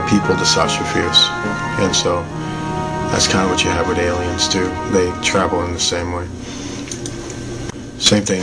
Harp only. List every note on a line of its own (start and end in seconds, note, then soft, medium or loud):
0.00 1.01 D#3 soft
0.00 0.42 A#3 soft
0.23 0.83 D4 soft
0.43 1.21 A#3 soft
0.64 1.87 G#3 soft
0.84 1.43 D4 soft
1.02 2.31 D#3 soft
1.22 1.64 A#3 soft
1.44 2.09 D4 soft
1.65 2.45 A#3 soft
1.88 2.33 G#3 soft
2.10 2.33 D4 soft
2.32 6.22 D#3 soft
2.39 6.08 F#3 soft
2.46 6.04 A#3 soft
2.53 6.10 D#4 soft
2.60 6.17 A#4 soft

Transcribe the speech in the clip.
people to Sasha Fierce. And so that's kind of what you have with aliens too. They travel in the same way. Same thing